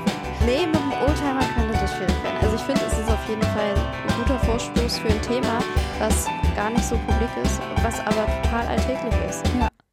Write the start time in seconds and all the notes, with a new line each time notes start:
Already playing: G5
0.06 B1 G2 D3 G3 B3 D4 G4 B4 D5 G5, snare, closed hi-hat
0.23 C2 G2 D3 G3 B3 D4 G4 B4 D5 G5, closed hi-hat
0.40 D2 D3 A3 D4 F#4 A4 D5 F#5, kick, closed hi-hat
0.57 A2 D3 A3 D4 F#4 A4 D5 F#5, closed hi-hat
0.73 A2 D3 A3 B3 D4 F#4 A4 D5 A5, snare, closed hi-hat
0.90 D3 B3 D4 F#4 A4 D5 E5 F#5, muted upright bass stroke, closed hi-hat
1.07 C3 D3 A3 B3 D4 F#4 A4 D5 A5, kick, closed hi-hat
1.24 D3 B3 D4 F#4 A4 D5 F#5, muted upright bass stroke, closed hi-hat
1.40 B2 D3 A3 D4 F#4 A4 D5 F#5 A5, snare, closed hi-hat
1.58 D3 A3 D4 F#4 A4 D5 E5, kick, closed hi-hat
1.74 D2 D3 A3 D4 F#4 A4 D5 F#5, kick, closed hi-hat
1.91 D3 A3 D4 F#4 A4 D5 F#5, muted upright bass stroke, closed hi-hat
2.08 D2 D3 A3 B3 D4 F#4 A4 D5 F#5, snare, closed hi-hat
2.24 D3 B3 D4 F#4 A4 D5 E5 A5, closed hi-hat
2.42 F#2 D3 A3 B3 D4 F#4 A4 D5 F#5, kick, closed hi-hat
2.58 D3 B3 D4 F#4 A4 D5 F#5, muted upright bass stroke, closed hi-hat
2.74 F#2 D3 A3 D4 F#4 A4 D5 E5, snare, closed hi-hat
2.91 B1 D3 A3 D4 F#4 A4 D5 A5, kick, closed hi-hat
3.08 C2 C3 G3 C4 E4 C5 E5 G5, kick, closed hi-hat
3.25 G2 C3 G3 C4 E4 C5 E5 F#5, closed hi-hat
3.41 G2 C3 G3 A3 C4 E4 C5 E5 G5, snare, closed hi-hat
3.58 C3 A3 C4 E4 C5 D5 E5 G5, closed hi-hat
3.75 A2 C3 G3 A3 C4 E4 C5 E5 G5, kick, closed hi-hat
3.92 C3 A3 C4 E4 C5 E5 G5, muted upright bass stroke, closed hi-hat
4.08 A2 C3 G3 C4 E4 C5 E5 G5, snare, closed hi-hat
4.26 C3 G3 C4 E4 C5 E5 G5, muted upright bass stroke, kick, closed hi-hat
4.35 E5
4.41 G1 G2 D3 G3 B3 B4 D5 G5, kick, closed hi-hat
4.45 D4 B4
4.60 G2 D3 G3 B3 D4 B4 D5 G5, closed hi-hat
4.76 C2 G2 E3 G3 B3 D4 B4 D5 G5, snare, closed hi-hat
4.92 G2 E3 B3 D4 B4 D5 G5, muted upright bass stroke, closed hi-hat
4.96 G3
5.09 D2 D3 A3 D4 F#4 A4 D5 F#5, kick, snare
5.25 D3 B3 D4 F#4 A4 D5 E5, muted upright bass stroke
5.42 F#2 D3 A3 D4 F#4 A4 D5 E5, snare
5.46 A4
5.59 D3 A3 F#4 A4 D5 F#5, snare
5.63 D4
5.75 G1 G2 D3 G3 B3 D4 G4 B4 D5 G5, kick, crash
5.92 D2 G2 D3 G3 B3 D4 G4 B4 D5 G5, closed hi-hat
6.09 D2 G2 E3 G3 B3 D4 G4 B4 D5 G5, snare, closed hi-hat
6.26 G2 E3 G3 B3 D4 G4 B4 D5 G5 A5, muted upright bass stroke, closed hi-hat
6.43 E2 G2 D3 E3 G3 B3 D4 G4 B4 D5 G5, kick, closed hi-hat
6.60 G2 E3 G3 B3 D4 G4 B4 D5 G5, muted upright bass stroke, closed hi-hat
6.76 B1 G2 D3 G3 B3 D4 G4 B4 D5 G5, snare, closed hi-hat
6.93 G2 D3 G3 B3 D4 G4 B4 D5 G5, kick, closed hi-hat
7.08 C2 C3 G3 C4 E4 G4 C5 E5 G5, kick, closed hi-hat
7.27 C3 G3 C4 E4 G4 C5 E5 G5, closed hi-hat
7.43 C2 C3 G3 A3 C4 E4 G4 C5 E5 G5, snare, closed hi-hat
7.60 C3 A3 C4 E4 G4 C5 E5 F#5, closed hi-hat
7.76 E2 C3 G3 A3 C4 E4 G4 C5 E5 G5, kick, closed hi-hat
7.93 C3 A3 C4 E4 G4 C5 E5 G5 A5, muted upright bass stroke, closed hi-hat
8.10 E2 C3 G3 C4 E4 G4 C5 E5 A5, snare, closed hi-hat
8.27 A1 C3 G3 C4 E4 G4 C5 E5 G5, kick, closed hi-hat
8.43 G1 G2 D3 G3 B3 D4 G4 B4 D5 G5, kick, closed hi-hat
8.60 D2 G2 D3 G3 B3 D4 G4 B4 D5 G5, closed hi-hat
8.77 D2 G2 E3 G3 B3 D4 G4 B4 D5 E5 F#5, snare, closed hi-hat
8.94 G2 E3 G3 B3 D4 G4 B4 D5 A5, muted upright bass stroke, closed hi-hat
9.11 E2 G2 D3 E3 G3 B3 D4 G4 B4 D5 G5, kick, closed hi-hat
9.27 G2 E3 G3 B3 D4 G4 B4 D5 G5, muted upright bass stroke, closed hi-hat
9.44 E2 G2 D3 G3 B3 D4 G4 B4 D5 G5, snare, closed hi-hat
9.60 G2 D3 G3 B3 D4 G4 B4 D5 G5 A5, kick, closed hi-hat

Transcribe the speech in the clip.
Nee, mit dem Oldtimer könnte das schwierig werden. Also ich finde, es ist auf jeden Fall ein guter Vorstoß für ein Thema, was gar nicht so publik ist, was aber total alltäglich ist. Ja,